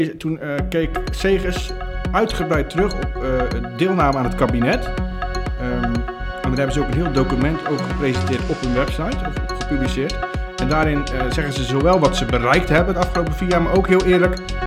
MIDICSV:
0, 0, Header, 1, 6, 480
1, 0, Start_track
1, 0, Tempo, 487805
1, 576, Time_signature, 4, 2, 24, 8
1, 14422, End_track
2, 0, Start_track
2, 0, Title_t, "String section"
2, 0, Program_c, 0, 48
2, 578, Note_on_c, 0, 66, 80
2, 866, Note_on_c, 0, 73, 86
2, 1413, Note_on_c, 0, 78, 79
2, 14422, Note_off_c, 0, 66, 0
2, 14422, Note_off_c, 0, 73, 0
2, 14422, Note_off_c, 0, 78, 0
2, 14422, End_track
3, 0, Start_track
3, 0, Title_t, "Synth pluck"
3, 0, Program_c, 1, 84
3, 575, Note_on_c, 1, 54, 83
3, 625, Note_off_c, 1, 54, 0
3, 940, Note_on_c, 1, 66, 75
3, 986, Note_off_c, 1, 66, 0
3, 1296, Note_on_c, 1, 54, 76
3, 1346, Note_off_c, 1, 54, 0
3, 1661, Note_on_c, 1, 66, 73
3, 1707, Note_off_c, 1, 66, 0
3, 2016, Note_on_c, 1, 54, 78
3, 2066, Note_off_c, 1, 54, 0
3, 2381, Note_on_c, 1, 66, 71
3, 2427, Note_off_c, 1, 66, 0
3, 2736, Note_on_c, 1, 54, 70
3, 2786, Note_off_c, 1, 54, 0
3, 3102, Note_on_c, 1, 66, 79
3, 3147, Note_off_c, 1, 66, 0
3, 3456, Note_on_c, 1, 54, 81
3, 3506, Note_off_c, 1, 54, 0
3, 3820, Note_on_c, 1, 66, 75
3, 3866, Note_off_c, 1, 66, 0
3, 4175, Note_on_c, 1, 54, 76
3, 4225, Note_off_c, 1, 54, 0
3, 4541, Note_on_c, 1, 66, 77
3, 4587, Note_off_c, 1, 66, 0
3, 4895, Note_on_c, 1, 54, 80
3, 4946, Note_off_c, 1, 54, 0
3, 5261, Note_on_c, 1, 66, 77
3, 5307, Note_off_c, 1, 66, 0
3, 5616, Note_on_c, 1, 54, 73
3, 5666, Note_off_c, 1, 54, 0
3, 5980, Note_on_c, 1, 66, 75
3, 6027, Note_off_c, 1, 66, 0
3, 6336, Note_on_c, 1, 54, 84
3, 6386, Note_off_c, 1, 54, 0
3, 6701, Note_on_c, 1, 66, 78
3, 6747, Note_off_c, 1, 66, 0
3, 7055, Note_on_c, 1, 54, 77
3, 7105, Note_off_c, 1, 54, 0
3, 7421, Note_on_c, 1, 66, 77
3, 7467, Note_off_c, 1, 66, 0
3, 7661, Note_on_c, 1, 54, 79
3, 7707, Note_off_c, 1, 54, 0
3, 7775, Note_on_c, 1, 54, 106
3, 7851, Note_off_c, 1, 54, 0
3, 8015, Note_on_c, 1, 54, 103
3, 8065, Note_off_c, 1, 54, 0
3, 8140, Note_on_c, 1, 54, 74
3, 8186, Note_off_c, 1, 54, 0
3, 8255, Note_on_c, 1, 54, 81
3, 8305, Note_off_c, 1, 54, 0
3, 8620, Note_on_c, 1, 66, 75
3, 8666, Note_off_c, 1, 66, 0
3, 8974, Note_on_c, 1, 54, 77
3, 9025, Note_off_c, 1, 54, 0
3, 9340, Note_on_c, 1, 66, 78
3, 9386, Note_off_c, 1, 66, 0
3, 9694, Note_on_c, 1, 54, 83
3, 9745, Note_off_c, 1, 54, 0
3, 10060, Note_on_c, 1, 66, 74
3, 10106, Note_off_c, 1, 66, 0
3, 10415, Note_on_c, 1, 54, 75
3, 10465, Note_off_c, 1, 54, 0
3, 10779, Note_on_c, 1, 66, 75
3, 10826, Note_off_c, 1, 66, 0
3, 11134, Note_on_c, 1, 54, 86
3, 11185, Note_off_c, 1, 54, 0
3, 11500, Note_on_c, 1, 66, 75
3, 11547, Note_off_c, 1, 66, 0
3, 11855, Note_on_c, 1, 54, 81
3, 11905, Note_off_c, 1, 54, 0
3, 12220, Note_on_c, 1, 66, 77
3, 12266, Note_off_c, 1, 66, 0
3, 12576, Note_on_c, 1, 54, 80
3, 12626, Note_off_c, 1, 54, 0
3, 12941, Note_on_c, 1, 66, 76
3, 12987, Note_off_c, 1, 66, 0
3, 13295, Note_on_c, 1, 54, 79
3, 13345, Note_off_c, 1, 54, 0
3, 13660, Note_on_c, 1, 66, 75
3, 13707, Note_off_c, 1, 66, 0
3, 14015, Note_on_c, 1, 54, 79
3, 14065, Note_off_c, 1, 54, 0
3, 14381, Note_on_c, 1, 66, 77
3, 14422, Note_off_c, 1, 66, 0
3, 14422, End_track
4, 0, Start_track
4, 0, Title_t, "Analog synth bass"
4, 0, Program_c, 2, 38
4, 815, Note_on_c, 2, 30, 99
4, 916, Note_off_c, 2, 30, 0
4, 940, Note_on_c, 2, 28, 88
4, 1033, Note_off_c, 2, 28, 0
4, 1180, Note_on_c, 2, 30, 90
4, 1273, Note_off_c, 2, 30, 0
4, 1295, Note_on_c, 2, 30, 95
4, 1396, Note_off_c, 2, 30, 0
4, 1421, Note_on_c, 2, 30, 101
4, 1513, Note_off_c, 2, 30, 0
4, 1661, Note_on_c, 2, 30, 85
4, 1753, Note_off_c, 2, 30, 0
4, 1777, Note_on_c, 2, 30, 77
4, 1877, Note_off_c, 2, 30, 0
4, 1902, Note_on_c, 2, 30, 84
4, 1994, Note_off_c, 2, 30, 0
4, 2256, Note_on_c, 2, 30, 89
4, 2357, Note_off_c, 2, 30, 0
4, 2736, Note_on_c, 2, 30, 96
4, 2837, Note_off_c, 2, 30, 0
4, 2862, Note_on_c, 2, 28, 87
4, 2954, Note_off_c, 2, 28, 0
4, 3101, Note_on_c, 2, 30, 94
4, 3193, Note_off_c, 2, 30, 0
4, 3216, Note_on_c, 2, 30, 100
4, 3317, Note_off_c, 2, 30, 0
4, 3340, Note_on_c, 2, 30, 106
4, 3433, Note_off_c, 2, 30, 0
4, 4176, Note_on_c, 2, 28, 82
4, 4371, Note_off_c, 2, 28, 0
4, 4655, Note_on_c, 2, 30, 97
4, 4756, Note_off_c, 2, 30, 0
4, 4780, Note_on_c, 2, 28, 85
4, 4873, Note_off_c, 2, 28, 0
4, 5020, Note_on_c, 2, 30, 99
4, 5113, Note_off_c, 2, 30, 0
4, 5134, Note_on_c, 2, 30, 100
4, 5236, Note_off_c, 2, 30, 0
4, 5260, Note_on_c, 2, 30, 103
4, 5353, Note_off_c, 2, 30, 0
4, 5500, Note_on_c, 2, 30, 86
4, 5593, Note_off_c, 2, 30, 0
4, 5615, Note_on_c, 2, 30, 74
4, 5716, Note_off_c, 2, 30, 0
4, 5741, Note_on_c, 2, 30, 83
4, 5833, Note_off_c, 2, 30, 0
4, 6096, Note_on_c, 2, 30, 93
4, 6197, Note_off_c, 2, 30, 0
4, 6575, Note_on_c, 2, 30, 97
4, 6676, Note_off_c, 2, 30, 0
4, 6701, Note_on_c, 2, 28, 85
4, 6793, Note_off_c, 2, 28, 0
4, 6941, Note_on_c, 2, 30, 96
4, 7033, Note_off_c, 2, 30, 0
4, 7056, Note_on_c, 2, 30, 99
4, 7157, Note_off_c, 2, 30, 0
4, 7180, Note_on_c, 2, 30, 98
4, 7273, Note_off_c, 2, 30, 0
4, 8015, Note_on_c, 2, 42, 83
4, 8211, Note_off_c, 2, 42, 0
4, 8495, Note_on_c, 2, 30, 101
4, 8596, Note_off_c, 2, 30, 0
4, 8619, Note_on_c, 2, 28, 89
4, 8712, Note_off_c, 2, 28, 0
4, 8860, Note_on_c, 2, 30, 97
4, 8953, Note_off_c, 2, 30, 0
4, 8976, Note_on_c, 2, 30, 102
4, 9077, Note_off_c, 2, 30, 0
4, 9101, Note_on_c, 2, 30, 103
4, 9193, Note_off_c, 2, 30, 0
4, 9341, Note_on_c, 2, 30, 87
4, 9433, Note_off_c, 2, 30, 0
4, 9456, Note_on_c, 2, 30, 78
4, 9557, Note_off_c, 2, 30, 0
4, 9581, Note_on_c, 2, 30, 87
4, 9673, Note_off_c, 2, 30, 0
4, 9936, Note_on_c, 2, 30, 95
4, 10037, Note_off_c, 2, 30, 0
4, 10416, Note_on_c, 2, 30, 100
4, 10517, Note_off_c, 2, 30, 0
4, 10541, Note_on_c, 2, 28, 91
4, 10633, Note_off_c, 2, 28, 0
4, 10781, Note_on_c, 2, 30, 97
4, 10873, Note_off_c, 2, 30, 0
4, 10896, Note_on_c, 2, 30, 100
4, 10997, Note_off_c, 2, 30, 0
4, 11021, Note_on_c, 2, 30, 98
4, 11113, Note_off_c, 2, 30, 0
4, 11855, Note_on_c, 2, 28, 78
4, 12051, Note_off_c, 2, 28, 0
4, 12334, Note_on_c, 2, 30, 95
4, 12436, Note_off_c, 2, 30, 0
4, 12460, Note_on_c, 2, 28, 85
4, 12553, Note_off_c, 2, 28, 0
4, 12699, Note_on_c, 2, 30, 95
4, 12792, Note_off_c, 2, 30, 0
4, 12815, Note_on_c, 2, 30, 98
4, 12916, Note_off_c, 2, 30, 0
4, 12940, Note_on_c, 2, 30, 107
4, 13033, Note_off_c, 2, 30, 0
4, 13180, Note_on_c, 2, 30, 85
4, 13273, Note_off_c, 2, 30, 0
4, 13294, Note_on_c, 2, 30, 76
4, 13396, Note_off_c, 2, 30, 0
4, 13420, Note_on_c, 2, 30, 88
4, 13513, Note_off_c, 2, 30, 0
4, 13775, Note_on_c, 2, 30, 96
4, 13876, Note_off_c, 2, 30, 0
4, 14255, Note_on_c, 2, 30, 102
4, 14356, Note_off_c, 2, 30, 0
4, 14379, Note_on_c, 2, 28, 87
4, 14422, Note_off_c, 2, 28, 0
4, 14422, End_track
5, 0, Start_track
5, 0, Title_t, "Riser"
5, 0, Program_c, 3, 103
5, 4416, Note_on_c, 3, 60, 77
5, 8256, Note_off_c, 3, 60, 0
5, 14422, End_track
6, 0, Start_track
6, 0, Title_t, "Drums"
6, 575, Note_on_c, 9, 36, 107
6, 576, Note_on_c, 9, 77, 47
6, 673, Note_off_c, 9, 36, 0
6, 674, Note_off_c, 9, 77, 0
6, 942, Note_on_c, 9, 77, 70
6, 1040, Note_off_c, 9, 77, 0
6, 1055, Note_on_c, 9, 36, 115
6, 1057, Note_on_c, 9, 75, 66
6, 1154, Note_off_c, 9, 36, 0
6, 1155, Note_off_c, 9, 75, 0
6, 1182, Note_on_c, 9, 77, 41
6, 1280, Note_off_c, 9, 77, 0
6, 1535, Note_on_c, 9, 36, 118
6, 1537, Note_on_c, 9, 77, 74
6, 1634, Note_off_c, 9, 36, 0
6, 1635, Note_off_c, 9, 77, 0
6, 1662, Note_on_c, 9, 75, 66
6, 1761, Note_off_c, 9, 75, 0
6, 1777, Note_on_c, 9, 77, 42
6, 1875, Note_off_c, 9, 77, 0
6, 2015, Note_on_c, 9, 36, 117
6, 2114, Note_off_c, 9, 36, 0
6, 2142, Note_on_c, 9, 77, 69
6, 2241, Note_off_c, 9, 77, 0
6, 2257, Note_on_c, 9, 75, 62
6, 2355, Note_off_c, 9, 75, 0
6, 2382, Note_on_c, 9, 77, 45
6, 2480, Note_off_c, 9, 77, 0
6, 2496, Note_on_c, 9, 36, 125
6, 2594, Note_off_c, 9, 36, 0
6, 2737, Note_on_c, 9, 77, 74
6, 2835, Note_off_c, 9, 77, 0
6, 2862, Note_on_c, 9, 75, 63
6, 2961, Note_off_c, 9, 75, 0
6, 2976, Note_on_c, 9, 36, 115
6, 2978, Note_on_c, 9, 77, 43
6, 3074, Note_off_c, 9, 36, 0
6, 3076, Note_off_c, 9, 77, 0
6, 3342, Note_on_c, 9, 77, 75
6, 3441, Note_off_c, 9, 77, 0
6, 3456, Note_on_c, 9, 36, 123
6, 3457, Note_on_c, 9, 75, 66
6, 3554, Note_off_c, 9, 36, 0
6, 3555, Note_off_c, 9, 75, 0
6, 3582, Note_on_c, 9, 77, 45
6, 3680, Note_off_c, 9, 77, 0
6, 3936, Note_on_c, 9, 36, 120
6, 3937, Note_on_c, 9, 77, 76
6, 4034, Note_off_c, 9, 36, 0
6, 4035, Note_off_c, 9, 77, 0
6, 4062, Note_on_c, 9, 75, 61
6, 4160, Note_off_c, 9, 75, 0
6, 4177, Note_on_c, 9, 77, 43
6, 4276, Note_off_c, 9, 77, 0
6, 4416, Note_on_c, 9, 36, 120
6, 4514, Note_off_c, 9, 36, 0
6, 4542, Note_on_c, 9, 77, 85
6, 4640, Note_off_c, 9, 77, 0
6, 4657, Note_on_c, 9, 75, 61
6, 4755, Note_off_c, 9, 75, 0
6, 4782, Note_on_c, 9, 77, 45
6, 4881, Note_off_c, 9, 77, 0
6, 4896, Note_on_c, 9, 36, 117
6, 4994, Note_off_c, 9, 36, 0
6, 5136, Note_on_c, 9, 77, 81
6, 5235, Note_off_c, 9, 77, 0
6, 5262, Note_on_c, 9, 75, 59
6, 5360, Note_off_c, 9, 75, 0
6, 5375, Note_on_c, 9, 36, 121
6, 5376, Note_on_c, 9, 77, 44
6, 5474, Note_off_c, 9, 36, 0
6, 5475, Note_off_c, 9, 77, 0
6, 5741, Note_on_c, 9, 77, 81
6, 5840, Note_off_c, 9, 77, 0
6, 5855, Note_on_c, 9, 36, 125
6, 5856, Note_on_c, 9, 75, 56
6, 5954, Note_off_c, 9, 36, 0
6, 5954, Note_off_c, 9, 75, 0
6, 5981, Note_on_c, 9, 77, 44
6, 6079, Note_off_c, 9, 77, 0
6, 6336, Note_on_c, 9, 36, 121
6, 6336, Note_on_c, 9, 77, 82
6, 6434, Note_off_c, 9, 36, 0
6, 6435, Note_off_c, 9, 77, 0
6, 6461, Note_on_c, 9, 75, 64
6, 6560, Note_off_c, 9, 75, 0
6, 6576, Note_on_c, 9, 77, 44
6, 6674, Note_off_c, 9, 77, 0
6, 6815, Note_on_c, 9, 36, 119
6, 6914, Note_off_c, 9, 36, 0
6, 6941, Note_on_c, 9, 77, 78
6, 7040, Note_off_c, 9, 77, 0
6, 7056, Note_on_c, 9, 75, 58
6, 7154, Note_off_c, 9, 75, 0
6, 7182, Note_on_c, 9, 77, 43
6, 7280, Note_off_c, 9, 77, 0
6, 7295, Note_on_c, 9, 36, 126
6, 7394, Note_off_c, 9, 36, 0
6, 7536, Note_on_c, 9, 77, 78
6, 7634, Note_off_c, 9, 77, 0
6, 7661, Note_on_c, 9, 75, 60
6, 7760, Note_off_c, 9, 75, 0
6, 7775, Note_on_c, 9, 36, 121
6, 7776, Note_on_c, 9, 77, 43
6, 7874, Note_off_c, 9, 36, 0
6, 7875, Note_off_c, 9, 77, 0
6, 8015, Note_on_c, 9, 42, 54
6, 8078, Note_off_c, 9, 42, 0
6, 8078, Note_on_c, 9, 42, 64
6, 8140, Note_off_c, 9, 42, 0
6, 8140, Note_on_c, 9, 42, 68
6, 8142, Note_on_c, 9, 77, 85
6, 8197, Note_off_c, 9, 42, 0
6, 8197, Note_on_c, 9, 42, 75
6, 8240, Note_off_c, 9, 77, 0
6, 8255, Note_on_c, 9, 36, 120
6, 8255, Note_on_c, 9, 49, 93
6, 8296, Note_off_c, 9, 42, 0
6, 8353, Note_off_c, 9, 49, 0
6, 8354, Note_off_c, 9, 36, 0
6, 8496, Note_on_c, 9, 42, 88
6, 8594, Note_off_c, 9, 42, 0
6, 8735, Note_on_c, 9, 36, 117
6, 8736, Note_on_c, 9, 75, 68
6, 8834, Note_off_c, 9, 36, 0
6, 8834, Note_off_c, 9, 75, 0
6, 8975, Note_on_c, 9, 36, 58
6, 8975, Note_on_c, 9, 42, 91
6, 9073, Note_off_c, 9, 42, 0
6, 9074, Note_off_c, 9, 36, 0
6, 9101, Note_on_c, 9, 77, 71
6, 9200, Note_off_c, 9, 77, 0
6, 9215, Note_on_c, 9, 36, 124
6, 9314, Note_off_c, 9, 36, 0
6, 9342, Note_on_c, 9, 75, 70
6, 9440, Note_off_c, 9, 75, 0
6, 9455, Note_on_c, 9, 42, 89
6, 9457, Note_on_c, 9, 77, 55
6, 9553, Note_off_c, 9, 42, 0
6, 9556, Note_off_c, 9, 77, 0
6, 9695, Note_on_c, 9, 36, 119
6, 9794, Note_off_c, 9, 36, 0
6, 9934, Note_on_c, 9, 42, 91
6, 9936, Note_on_c, 9, 75, 71
6, 10033, Note_off_c, 9, 42, 0
6, 10035, Note_off_c, 9, 75, 0
6, 10061, Note_on_c, 9, 77, 56
6, 10160, Note_off_c, 9, 77, 0
6, 10175, Note_on_c, 9, 36, 120
6, 10274, Note_off_c, 9, 36, 0
6, 10414, Note_on_c, 9, 42, 86
6, 10513, Note_off_c, 9, 42, 0
6, 10541, Note_on_c, 9, 75, 63
6, 10640, Note_off_c, 9, 75, 0
6, 10656, Note_on_c, 9, 36, 114
6, 10754, Note_off_c, 9, 36, 0
6, 10894, Note_on_c, 9, 42, 93
6, 10993, Note_off_c, 9, 42, 0
6, 11021, Note_on_c, 9, 77, 81
6, 11119, Note_off_c, 9, 77, 0
6, 11136, Note_on_c, 9, 36, 127
6, 11136, Note_on_c, 9, 75, 68
6, 11234, Note_off_c, 9, 36, 0
6, 11234, Note_off_c, 9, 75, 0
6, 11374, Note_on_c, 9, 42, 100
6, 11376, Note_on_c, 9, 36, 65
6, 11473, Note_off_c, 9, 42, 0
6, 11474, Note_off_c, 9, 36, 0
6, 11615, Note_on_c, 9, 36, 127
6, 11714, Note_off_c, 9, 36, 0
6, 11741, Note_on_c, 9, 75, 61
6, 11839, Note_off_c, 9, 75, 0
6, 11855, Note_on_c, 9, 42, 99
6, 11953, Note_off_c, 9, 42, 0
6, 11981, Note_on_c, 9, 77, 59
6, 12080, Note_off_c, 9, 77, 0
6, 12095, Note_on_c, 9, 36, 127
6, 12194, Note_off_c, 9, 36, 0
6, 12335, Note_on_c, 9, 42, 93
6, 12335, Note_on_c, 9, 75, 59
6, 12434, Note_off_c, 9, 42, 0
6, 12434, Note_off_c, 9, 75, 0
6, 12575, Note_on_c, 9, 36, 123
6, 12673, Note_off_c, 9, 36, 0
6, 12815, Note_on_c, 9, 36, 62
6, 12815, Note_on_c, 9, 42, 98
6, 12913, Note_off_c, 9, 42, 0
6, 12914, Note_off_c, 9, 36, 0
6, 12941, Note_on_c, 9, 75, 65
6, 12941, Note_on_c, 9, 77, 76
6, 13039, Note_off_c, 9, 75, 0
6, 13039, Note_off_c, 9, 77, 0
6, 13055, Note_on_c, 9, 36, 124
6, 13154, Note_off_c, 9, 36, 0
6, 13295, Note_on_c, 9, 42, 99
6, 13296, Note_on_c, 9, 77, 56
6, 13394, Note_off_c, 9, 42, 0
6, 13394, Note_off_c, 9, 77, 0
6, 13535, Note_on_c, 9, 36, 127
6, 13536, Note_on_c, 9, 75, 58
6, 13634, Note_off_c, 9, 36, 0
6, 13634, Note_off_c, 9, 75, 0
6, 13775, Note_on_c, 9, 42, 97
6, 13873, Note_off_c, 9, 42, 0
6, 13901, Note_on_c, 9, 77, 60
6, 13999, Note_off_c, 9, 77, 0
6, 14015, Note_on_c, 9, 36, 119
6, 14113, Note_off_c, 9, 36, 0
6, 14141, Note_on_c, 9, 75, 63
6, 14239, Note_off_c, 9, 75, 0
6, 14255, Note_on_c, 9, 42, 87
6, 14353, Note_off_c, 9, 42, 0
6, 14422, End_track
0, 0, End_of_file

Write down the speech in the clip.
toen eh, keek Segers uitgebreid terug op eh, deelname aan het kabinet. Ehm, en daar hebben ze ook een heel document over gepresenteerd op hun website, of op gepubliceerd. En daarin eh, zeggen ze zowel wat ze bereikt hebben de afgelopen vier jaar, maar ook heel eerlijk